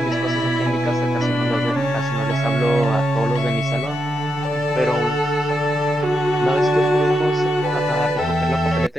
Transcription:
Already playing: cello B2, viola E4, violin B4 G#5
0.11 violin D5 B5
0.66 violin B4 G#5
1.20 viola D4, violin D5 B5
1.75 cello C#3, viola C#4, violin C#5 A5
2.30 violin E5 C#6
2.83 violin C#5 A5
3.36 violin E5 C#6
3.90 cello D3, viola A4, violin A4 F#5
4.43 violin D5 A5
4.96 violin A4 F#5
5.49 violin D5 A5
6.03 viola F#4, violin A4 F#5
6.57 violin D5 A5
7.10 violin A4 F#5
7.64 viola B4, violin D5 A5
8.18 cello E2, viola A4, violin E5 G5
8.72 violin C#5 E5

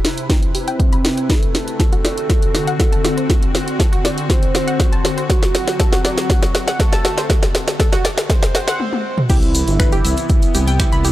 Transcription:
Already playing: ambient pad C3 E4 B4
0.05 synth arpeggio sound E5, snare, open hi-hat
0.18 closed hi-hat
0.30 analog synth lead C4, kick, snare, closed hi-hat
0.43 closed hi-hat
0.55 synth arpeggio sound G4, open hi-hat
0.68 synth arpeggio sound G5, closed hi-hat
0.80 synth arpeggio sound G4, kick, closed hi-hat
0.93 synth arpeggio sound B5, closed hi-hat
1.05 synth arpeggio sound G4, snare, open hi-hat
1.18 synth arpeggio sound C5, closed hi-hat
1.30 ambient pad D3 C4 F#4, synth arpeggio sound F#4, analog synth lead A4, kick, snare, closed hi-hat
1.43 closed hi-hat
1.55 snare, open hi-hat
1.68 closed hi-hat
1.80 synth arpeggio sound A4, kick, snare, closed hi-hat
1.92 synth arpeggio sound F#4, closed hi-hat
2.05 synth arpeggio sound D5, snare, open hi-hat
2.18 closed hi-hat
2.30 kick, snare, closed hi-hat
2.42 closed hi-hat
2.55 synth arpeggio sound F#4, snare, open hi-hat
2.67 synth arpeggio sound F#5, closed hi-hat
2.80 synth arpeggio sound F#4, analog synth lead A4, kick, snare, closed hi-hat
2.92 synth arpeggio sound A5, closed hi-hat
3.05 synth arpeggio sound F#4, snare, open hi-hat
3.17 synth arpeggio sound C5, closed hi-hat
3.29 synth arpeggio sound F#4, kick, snare, closed hi-hat
3.43 closed hi-hat
3.55 snare, open hi-hat
3.68 closed hi-hat
3.80 synth arpeggio sound A4, kick, snare, closed hi-hat
3.92 synth arpeggio sound F#4, closed hi-hat
4.05 synth arpeggio sound D5, snare, open hi-hat
4.18 closed hi-hat
4.30 analog synth lead C5, kick, snare, closed hi-hat
4.43 closed hi-hat
4.55 synth arpeggio sound F#4, snare, open hi-hat
4.67 synth arpeggio sound F#5, closed hi-hat
4.80 synth arpeggio sound F#4, kick, snare, closed hi-hat
4.92 synth arpeggio sound A5, closed hi-hat
5.05 synth arpeggio sound F#4, snare, open hi-hat
5.17 synth arpeggio sound C5, closed hi-hat
5.30 synth arpeggio sound F#4, analog synth lead F#4, kick, snare, closed hi-hat
5.43 snare, closed hi-hat
5.55 snare, open hi-hat
5.68 snare, closed hi-hat
5.80 synth arpeggio sound A4, kick, snare, closed hi-hat
5.92 synth arpeggio sound F#4, snare, closed hi-hat
6.05 synth arpeggio sound D5, snare, open hi-hat
6.18 snare, closed hi-hat
6.30 kick, snare, closed hi-hat
6.43 snare, closed hi-hat
6.55 synth arpeggio sound F#4, snare, open hi-hat
6.67 synth arpeggio sound F#5, snare, closed hi-hat
6.80 synth arpeggio sound F#4, analog synth lead A4, kick, snare, closed hi-hat
6.92 synth arpeggio sound A5, snare, closed hi-hat
7.05 synth arpeggio sound F#4, snare, open hi-hat
7.17 synth arpeggio sound C5, snare, closed hi-hat
7.30 synth arpeggio sound F#4, kick, snare, closed hi-hat
7.43 snare, closed hi-hat
7.55 snare, open hi-hat
7.68 snare, closed hi-hat
7.79 synth arpeggio sound A4, kick, snare, closed hi-hat
7.92 synth arpeggio sound F#4, snare, closed hi-hat
8.04 synth arpeggio sound D5, snare, open hi-hat
8.18 snare, closed hi-hat
8.30 analog synth lead C5, kick, snare, closed hi-hat
8.43 snare, closed hi-hat
8.55 synth arpeggio sound F#4, snare, open hi-hat
8.67 synth arpeggio sound F#5, snare, closed hi-hat
8.80 high tom
8.93 high tom
9.18 mid tom
9.30 detuned saw bass C2, ambient pad C3 B3 E4, analog synth lead E4, synth arpeggio sound G4, kick, closed hi-hat, crash, shaker
9.42 closed hi-hat, shaker
9.55 open hi-hat, shaker
9.68 detuned saw bass G1, closed hi-hat, shaker
9.80 synth arpeggio sound B4, finger snap, kick, closed hi-hat, shaker
9.92 synth arpeggio sound G4, closed hi-hat, shaker
10.05 detuned saw bass C2, synth arpeggio sound E5, open hi-hat, shaker
10.17 closed hi-hat, shaker
10.29 kick, closed hi-hat, shaker
10.42 closed hi-hat, shaker
10.55 detuned saw bass C2, synth arpeggio sound G4, open hi-hat, shaker
10.68 synth arpeggio sound G5, closed hi-hat, shaker
10.79 analog synth lead E4, synth arpeggio sound G4, finger snap, kick, closed hi-hat, shaker
10.92 detuned saw bass C2, synth arpeggio sound B5, closed hi-hat, shaker
11.04 synth arpeggio sound G4, open hi-hat, shaker

